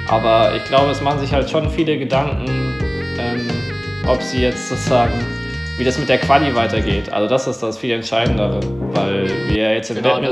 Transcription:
Already playing: reed electric piano C3 F4 G#4, muted trumpet A#4
0.08 fingered electric bass A#1, muted trumpet G#4, closed hi-hat
0.43 closed hi-hat
0.65 muted fingered electric bass stroke
0.77 fingered electric bass G#1, snare, closed hi-hat
1.11 fingered electric bass A#1, closed hi-hat
1.31 reed electric piano A#2 G#3 C4 D#4 A#4, kick
1.42 closed hi-hat
1.64 kick
1.78 closed hi-hat
2.11 snare, closed hi-hat
2.15 fingered electric bass C2
2.32 fingered electric bass C2, kick
2.46 fingered electric bass C2, reed electric piano C3 C4 D4 E4 A#4, muted trumpet G#4, closed hi-hat
2.80 fingered electric bass F1, reed electric piano F3 C4 D#4 G4 G#4 A#4, muted trumpet G4, kick, closed hi-hat
3.02 muted trumpet A#4
3.15 closed hi-hat
3.35 muted trumpet D5, muted fingered electric bass stroke
3.49 fingered electric bass G1, muted trumpet C5, snare, closed hi-hat
3.70 muted trumpet G#4
3.83 fingered electric bass G1, closed hi-hat
4.03 reed electric piano F3 G#3 C4 D#4 A#4 G5, muted trumpet A#4, kick
4.15 closed hi-hat
4.19 muted trumpet G4
4.37 kick
4.52 muted trumpet G#4, muted fingered electric bass stroke, closed hi-hat
4.74 fingered electric bass G#1
4.84 fingered electric bass A#1, reed electric piano A#2 A#3 C4 D4 G4, snare, closed hi-hat
4.94 reed electric piano G#4
5.05 fingered electric bass G#1, muted trumpet C5, kick
5.20 fingered electric bass A#1, muted trumpet A#4, closed hi-hat
5.54 fingered electric bass D#2, closed hi-hat
5.89 closed hi-hat
6.11 muted fingered electric bass stroke
6.22 fingered electric bass F2, snare, closed hi-hat
6.56 fingered electric bass G2, closed hi-hat
6.76 reed electric piano D#3 A#3 C4 F4 G4, kick
6.90 kick, snare
8.26 fingered electric bass C2, string section C3 G3 A#3 F4, reed electric piano C3 G3 D4 F4 A#4, kick, closed hi-hat
8.62 closed hi-hat
8.81 reed electric piano C3 G3 D4 F4 G#4
8.89 reed electric piano A#4
8.95 snare, closed hi-hat
9.24 muted trumpet C5
9.29 muted trumpet A#4, muted fingered electric bass stroke, closed hi-hat
9.49 fingered electric bass A#1, kick

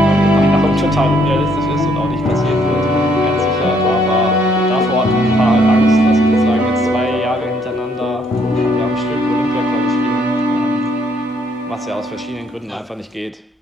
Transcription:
Already playing: double bass G1, felt piano G2 B3 E4, cello G3, violin section E4, viola E4
0.17 felt piano B3
0.40 felt piano C#4
0.63 felt piano B3
0.85 felt piano D3, cello E3
1.09 felt piano D4
1.34 felt piano E4
1.57 felt piano D4
1.79 felt piano E4
2.03 felt piano D4
2.25 felt piano B1, cello D3, violin section F#4
2.49 felt piano F#2
2.71 felt piano B3
2.94 felt piano D4
3.16 felt piano F#4
3.38 felt piano B4
3.61 cello F#3, felt piano D5
3.84 felt piano B4
4.08 felt piano D5
4.31 felt piano B4
4.56 felt piano F#4
4.80 felt piano B3
5.04 felt piano B1, cello A3
5.30 felt piano F#2
5.54 felt piano B3
5.81 felt piano D4
6.07 felt piano F#4
6.33 felt piano B4
6.59 cello B3, felt piano D5
6.86 felt piano B4
7.13 felt piano D5
7.42 felt piano B4
7.72 felt piano F#4
8.01 felt piano B3
8.30 felt piano B1, cello B3, violin section D4
8.37 felt piano B2
8.44 felt piano B3
8.51 felt piano D4
8.58 felt piano F#4
8.65 felt piano D5

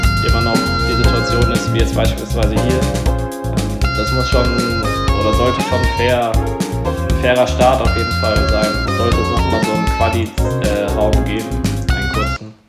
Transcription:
Already playing: grand piano C3 F4 G#4 A#4, analog synth pad F#3 A#3
0.03 fingered electric bass G#1, lead electric guitar F5, kick, closed hi-hat
0.17 closed hi-hat
0.28 fingered electric bass F#1, kick, closed hi-hat
0.41 closed hi-hat
0.53 grand piano C4 F4 G#4 A#4, snare
0.66 fingered electric bass F1, closed hi-hat
0.79 fingered electric bass C2, open hi-hat
0.92 fingered electric bass B1, closed hi-hat
1.03 fingered electric bass A#1, analog synth pad G#3 C#4, grand piano C#4 F4 G#4 C5, kick, closed hi-hat
1.17 closed hi-hat
1.29 fingered electric bass A#1, snare, closed hi-hat
1.42 kick, closed hi-hat
1.55 muted fingered electric bass stroke, snare
1.67 fingered electric bass A#2, closed hi-hat
1.79 kick, open hi-hat
1.92 fingered electric bass A#1, closed hi-hat
2.05 kick, closed hi-hat
2.18 closed hi-hat
2.30 fingered electric bass C2, closed hi-hat
2.43 kick, closed hi-hat
2.54 fingered electric bass A#1, analog synth pad D4, grand piano D4 F4 G#4 C5, snare
2.68 fingered electric bass D#2, snare
2.81 fingered electric bass C2, snare
2.93 fingered electric bass B1, snare
3.05 fingered electric bass A#1, grand piano C#4 F4 G#4 C5, kick, closed hi-hat
3.19 closed hi-hat
3.32 closed hi-hat
3.44 fingered electric bass A#1, closed hi-hat
3.56 fingered electric bass G#1, snare
3.70 snare, closed hi-hat
3.82 fingered electric bass C2, lead electric guitar F5, kick, closed hi-hat
3.95 closed hi-hat
4.06 fingered electric bass C2, closed hi-hat
4.20 closed hi-hat
4.32 fingered electric bass A#1, grand piano C#4 F4 G#4 A#4, kick, closed hi-hat
4.39 grand piano C5
4.45 kick, closed hi-hat
4.58 snare
4.69 fingered electric bass F1, closed hi-hat
4.82 fingered electric bass G#1, grand piano C#4 F4 G#4 C5, lead electric guitar D#5, open hi-hat
4.95 fingered electric bass G1, closed hi-hat
5.07 fingered electric bass F#1, grand piano C#4 F4 G#4 A#4, lead electric guitar C#5, kick, closed hi-hat
5.21 closed hi-hat
5.33 fingered electric bass F#1, kick, snare, closed hi-hat
5.46 closed hi-hat
5.58 lead electric guitar A#4, muted fingered electric bass stroke, snare
5.71 fingered electric bass F#2, snare, closed hi-hat
5.84 kick, closed hi-hat
5.96 fingered electric bass F#1, closed hi-hat
6.09 closed hi-hat
6.22 closed hi-hat
6.34 fingered electric bass G#1, grand piano C#4 F4 G#4 A4, kick, closed hi-hat
6.42 grand piano A#4
6.47 closed hi-hat
6.60 snare
6.72 fingered electric bass A#1, closed hi-hat
6.84 fingered electric bass D#2, grand piano C#4 F4 G4 C5, open hi-hat
6.97 fingered electric bass E2, closed hi-hat
7.10 fingered electric bass D#2, kick, closed hi-hat
7.22 closed hi-hat
7.36 closed hi-hat
7.48 fingered electric bass D#2, closed hi-hat
7.61 fingered electric bass C#2, snare
7.73 snare, closed hi-hat
7.85 fingered electric bass F2, lead electric guitar F5, kick, closed hi-hat
7.99 closed hi-hat
8.11 fingered electric bass F2, closed hi-hat
8.24 closed hi-hat
8.35 fingered electric bass D#2, grand piano C#4 F4 G4 C#5, kick, closed hi-hat
8.49 kick, closed hi-hat
8.62 snare
8.74 fingered electric bass A#1, closed hi-hat
8.85 fingered electric bass G2, grand piano C#4 F4 G4 C5, lead electric guitar D#5, open hi-hat
8.99 fingered electric bass F#2, closed hi-hat
9.11 fingered electric bass F2, grand piano C#4 D#4 F#4 A4, lead electric guitar C#5, kick, closed hi-hat
9.24 closed hi-hat
9.37 fingered electric bass F2, lead electric guitar A#4, kick, closed hi-hat
9.50 closed hi-hat
9.62 lead electric guitar A4, muted fingered electric bass stroke, snare
9.74 fingered electric bass F3, closed hi-hat
9.87 kick, closed hi-hat
9.99 fingered electric bass F2, closed hi-hat
10.12 fingered electric bass F#2, closed hi-hat
10.26 closed hi-hat
10.37 fingered electric bass A2, grand piano C#4 D#4 F#4 A#4, kick, closed hi-hat
10.45 grand piano C5
10.50 fingered electric bass C3, closed hi-hat
10.63 fingered electric bass C2, snare
10.75 closed hi-hat
10.87 fingered electric bass C2, grand piano C#4 D#4 F#4 A4, closed hi-hat
11.00 fingered electric bass B1, closed hi-hat
11.13 fingered electric bass A#1, grand piano C4 C#4 F4 G#4, kick, closed hi-hat
11.26 closed hi-hat
11.39 snare, closed hi-hat
11.51 fingered electric bass A#1, closed hi-hat
11.63 fingered electric bass G#1, snare
11.76 closed hi-hat
11.89 fingered electric bass C2, lead electric guitar F#5, kick, closed hi-hat
12.02 closed hi-hat
12.14 fingered electric bass C2, lead electric guitar F5, closed hi-hat
12.27 closed hi-hat

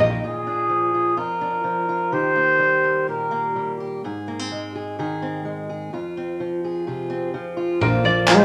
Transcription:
Already playing: harmonium D#3 G3 A#3 G4, ukulele A#4
0.00 picked electric bass A#1, steel-string acoustic guitar D#3 A#3 D#4 G4, ukulele D#5
0.10 steel-string acoustic guitar A#3 D#4 G4
0.23 steel-string acoustic guitar A#2 F4, trumpet G#4
0.47 steel-string acoustic guitar D4
0.69 steel-string acoustic guitar F3
0.94 steel-string acoustic guitar F4
1.17 steel-string acoustic guitar F2 F4, trumpet A#4
1.41 steel-string acoustic guitar D4
1.64 steel-string acoustic guitar F3
1.89 steel-string acoustic guitar F4
2.12 steel-string acoustic guitar D#3 G4, trumpet C5
2.36 steel-string acoustic guitar A#3
2.59 steel-string acoustic guitar G3
2.84 steel-string acoustic guitar A#4
3.08 steel-string acoustic guitar A#2 G4, trumpet A#4
3.31 steel-string acoustic guitar A#3
3.56 steel-string acoustic guitar G3
3.80 steel-string acoustic guitar G4
4.04 steel-string acoustic guitar G#2 G#4
4.28 steel-string acoustic guitar A#3
4.39 steel-string acoustic guitar C4
4.52 steel-string acoustic guitar G#3
4.75 steel-string acoustic guitar G#4
4.99 steel-string acoustic guitar D#3 G#4
5.22 steel-string acoustic guitar C4
5.45 steel-string acoustic guitar G#3
5.69 steel-string acoustic guitar G#4
5.93 steel-string acoustic guitar F2 F4
6.17 steel-string acoustic guitar C4
6.40 steel-string acoustic guitar F3
6.64 steel-string acoustic guitar G#4
6.87 steel-string acoustic guitar C3 F4
7.10 steel-string acoustic guitar C4
7.34 steel-string acoustic guitar F3
7.57 steel-string acoustic guitar F4
7.81 picked electric bass A#1, steel-string acoustic guitar A#2 F3 A#3 D4 F4, harmonium D3 F3 A#3 F4, ukulele A#4
8.04 steel-string acoustic guitar F3 A#3 D4 F4, ukulele D5
8.28 steel-string acoustic guitar A#2 F3 A#3 D4 F4, french horn F3, trumpet A#4, ukulele F5, clap
8.35 french horn G#3, trumpet C5

